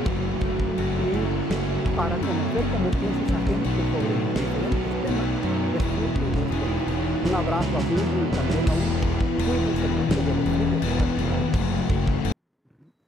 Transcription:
Already playing: clean electric guitar A3 C#4, string machine C#6
0.02 fingered electric bass F#1, overdriven electric guitar F#2 C#3 F#3 A3 C#4 F#4, string machine A4 E5 F#5, kick, crash
0.06 distorted electric guitar F#2 C#3 F#3, clean electric guitar E3, soft synth lead F#4
0.41 fingered electric bass F#1, distorted electric guitar F#3, clean electric guitar A3, kick, crash
0.45 distorted electric guitar C#3
0.60 kick
0.75 fingered electric bass F#1, overdriven electric guitar F#3 A3 C#4 F#4, clean electric guitar F#4, crash
0.79 distorted electric guitar F#2 C#3 F#3
1.13 fingered electric bass F#1, distorted electric guitar C#3 F#3, clean electric guitar A3, soft synth lead E4, crash
1.48 fingered electric bass F#1, overdriven electric guitar F#2 C#3 F#3 A3 C#4 F#4, distorted electric guitar F#2, clean electric guitar C#4, soft synth lead F#4, snare, crash
1.52 distorted electric guitar C#3 F#3
1.83 fingered electric bass E1, distorted electric guitar C#3 F#3, clean electric guitar E3, overdriven electric guitar F#3 A3 C#4 F#4, kick, crash
2.20 fingered electric bass F#2, distorted electric guitar F#2 C#3 F#3, clean electric guitar A3, soft synth lead B3, crash
2.54 fingered electric bass F#1, distorted electric guitar F#3, overdriven electric guitar F#3 A3 C#4 F#4, clean electric guitar C#4, crash
2.59 distorted electric guitar C#3
2.92 fingered electric bass B1, overdriven electric guitar B2 D#3 A3 B3 F#4, distorted electric guitar B2 F#3 B3, clean electric guitar D#3, soft synth lead C#4, string machine B4 C#5 A5, kick, crash
3.28 fingered electric bass B1, distorted electric guitar F#3 B3, clean electric guitar A3, kick, crash
3.47 kick, snare
3.63 fingered electric bass B1, distorted electric guitar B2 F#3 B3, overdriven electric guitar D#3 A3, soft synth lead D#4, clean electric guitar F#4, crash
3.67 overdriven electric guitar B3 F#4
3.99 fingered electric bass A2, distorted electric guitar F#3 B3, clean electric guitar A3, crash
4.35 fingered electric bass B1, distorted electric guitar B2 F#3 B3, overdriven electric guitar B2 D#3 A3 B3, clean electric guitar C#4, soft synth lead F#4, snare, crash
4.39 overdriven electric guitar F#4
4.71 fingered electric bass B1, clean electric guitar D#3, distorted electric guitar F#3 B3, overdriven electric guitar B3 F#4, kick, crash
4.76 overdriven electric guitar A3
5.07 fingered electric bass B1, distorted electric guitar B2 F#3 B3, clean electric guitar A3, soft synth lead D#4, crash
5.43 fingered electric bass F#2, distorted electric guitar F#3 B3, clean electric guitar C#4, overdriven electric guitar F#4, crash
5.47 overdriven electric guitar A3 B3
5.79 fingered electric bass E1, distorted electric guitar E2 B2 E3, overdriven electric guitar E2 B2 E3 G#3, clean electric guitar F#3, soft synth lead E4, string machine F#4 G#5 E6, kick, crash
5.83 overdriven electric guitar B3 E4
6.14 fingered electric bass E1, distorted electric guitar E3, clean electric guitar B3, soft synth lead C#4, kick, crash
6.20 distorted electric guitar B2
6.34 kick, snare
6.50 fingered electric bass E1, distorted electric guitar E2, overdriven electric guitar E3 G#3 B3, soft synth lead D#4, clean electric guitar G#4, crash
6.54 distorted electric guitar B2 E3, overdriven electric guitar E4
6.86 fingered electric bass E1, distorted electric guitar E3, clean electric guitar B3, crash
6.91 distorted electric guitar B2
7.22 fingered electric bass E1, overdriven electric guitar E2 B2 E3 G#3 B3 E4, distorted electric guitar E2 B2 E3, snare
7.58 fingered electric bass C#2, distorted electric guitar B2 E3, clean electric guitar F#3, overdriven electric guitar G#3 B3 E4, snare
7.62 overdriven electric guitar E3
7.79 snare
7.95 distorted electric guitar E2 B2 E3, fingered electric bass E2, clean electric guitar B3, snare
8.30 fingered electric bass E1, distorted electric guitar B2 E3, overdriven electric guitar G#3 B3 E4, snare
8.34 overdriven electric guitar E3
8.50 snare
8.66 fingered electric bass E1, distorted electric guitar E2 B2 E3, string machine E3 B4 F#5 B5, soft synth lead E4, kick, crash
9.02 distorted electric guitar B2 E3, kick, crash
9.21 kick
9.37 fingered electric bass E1, distorted electric guitar E2 B2 E3, crash
9.74 fingered electric bass E1, distorted electric guitar B2 E3, crash
10.09 fingered electric bass E1, distorted electric guitar E2 B2, soft synth lead C#4, snare, crash
10.13 distorted electric guitar E3
10.45 fingered electric bass E1, distorted electric guitar E3, crash
10.49 distorted electric guitar B2
10.82 fingered electric bass E1, distorted electric guitar E2 B2 E3, soft synth lead B3, crash
11.00 kick
11.17 fingered electric bass F1, distorted electric guitar E3, crash
11.21 distorted electric guitar B2
11.53 fingered electric bass F#1, distorted electric guitar F#2 C#3, soft synth lead A3, string machine A4 C#6, kick, crash
11.58 distorted electric guitar F#3
11.89 fingered electric bass F#1, distorted electric guitar C#3 F#3, kick, crash
12.07 kick
12.24 fingered electric bass F#1, distorted electric guitar F#2 C#3 F#3, crash

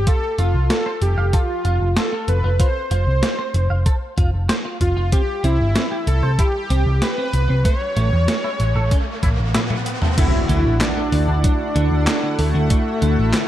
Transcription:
0.07 clean electric guitar F4, supersaw synth A4, kick, closed hi-hat
0.38 picked electric bass F1, clean electric guitar F4, supersaw synth F4, closed hi-hat
0.54 picked electric bass C2
0.70 clean electric guitar F4, supersaw synth A4, snare, closed hi-hat
0.86 clean electric guitar C5
1.02 picked electric bass F1, supersaw synth G4, closed hi-hat
1.17 picked electric bass F1, clean electric guitar F5
1.33 supersaw synth F4, clean electric guitar A4, kick, closed hi-hat
1.65 picked electric bass F1, clean electric guitar F4, closed hi-hat
1.81 picked electric bass F1
1.97 supersaw synth A4, clean electric guitar C5, snare, closed hi-hat
2.13 clean electric guitar F4
2.28 picked electric bass F1, supersaw synth B4, closed hi-hat
2.44 picked electric bass F1, clean electric guitar F4
2.60 clean electric guitar F4, supersaw synth C5, kick, closed hi-hat
2.91 picked electric bass F1, clean electric guitar F4, supersaw synth C5, closed hi-hat
3.07 picked electric bass C2
3.23 clean electric guitar F4, snare, closed hi-hat
3.39 clean electric guitar C5
3.54 picked electric bass F1, closed hi-hat
3.70 picked electric bass F1, clean electric guitar F5
3.86 clean electric guitar A4, kick, closed hi-hat
4.18 picked electric bass F1, clean electric guitar F4, kick, closed hi-hat
4.33 picked electric bass F1
4.49 clean electric guitar C5, snare, closed hi-hat
4.65 clean electric guitar F4
4.81 picked electric bass F1, supersaw synth F4, kick, closed hi-hat
4.96 picked electric bass F1, clean electric guitar F4
5.12 clean electric guitar C4, supersaw synth G4, kick, closed hi-hat, riser
5.44 picked electric bass C2, clean electric guitar C4, supersaw synth E4, closed hi-hat
5.60 picked electric bass G1
5.76 clean electric guitar C4, snare, closed hi-hat
5.91 clean electric guitar G4
6.07 picked electric bass C2, supersaw synth A4, closed hi-hat
6.23 picked electric bass C2, clean electric guitar C5
6.39 clean electric guitar E4, supersaw synth G4, kick, closed hi-hat
6.70 picked electric bass C2, clean electric guitar C4, closed hi-hat
6.86 picked electric bass C2
7.02 clean electric guitar G4, supersaw synth B4, snare, closed hi-hat
7.18 clean electric guitar C4
7.33 picked electric bass C2, closed hi-hat
7.49 picked electric bass C2, clean electric guitar C4
7.65 clean electric guitar A3, supersaw synth C#5, kick, closed hi-hat
7.97 picked electric bass A1, clean electric guitar A3, closed hi-hat
8.12 picked electric bass E2
8.28 clean electric guitar A3, snare, closed hi-hat
8.44 clean electric guitar E4
8.60 picked electric bass A1, closed hi-hat
8.76 picked electric bass A1, clean electric guitar A4
8.91 clean electric guitar C#4, kick, closed hi-hat
9.23 picked electric bass A1, clean electric guitar E4, kick, closed hi-hat
9.39 picked electric bass A1
9.55 clean electric guitar E4, snare, closed hi-hat, high tom
9.70 clean electric guitar A3, high tom
9.86 closed hi-hat
10.02 clean electric guitar A3, mid tom
10.18 clean electric guitar D3, analog polysynth A3 D4 E4 F#4, analog synth pad E4 A4 D5 F#5, supersaw synth E4, kick, closed hi-hat, crash, impact
10.49 picked electric bass D2, clean electric guitar D3, supersaw synth E4, closed hi-hat
10.65 picked electric bass A1
10.81 clean electric guitar D3, supersaw synth D4, snare, clap, closed hi-hat
10.97 clean electric guitar A3
11.12 picked electric bass D2, analog polysynth A3 D4 E4 F#4, open hi-hat
11.28 picked electric bass D2, clean electric guitar D4
11.44 clean electric guitar F#3, supersaw synth D4, kick, closed hi-hat
11.76 picked electric bass D2, clean electric guitar D3, closed hi-hat
11.91 picked electric bass D2
12.07 clean electric guitar A3, snare, clap, closed hi-hat
12.23 clean electric guitar D3
12.39 picked electric bass D2, supersaw synth A3, open hi-hat
12.55 picked electric bass D2, clean electric guitar D3
12.70 clean electric guitar D3, analog polysynth A3 D4 E4 F#4, analog synth pad E5, kick, closed hi-hat
13.02 picked electric bass D2, clean electric guitar D3, closed hi-hat
13.18 picked electric bass A1
13.34 clean electric guitar D3, snare, clap, closed hi-hat

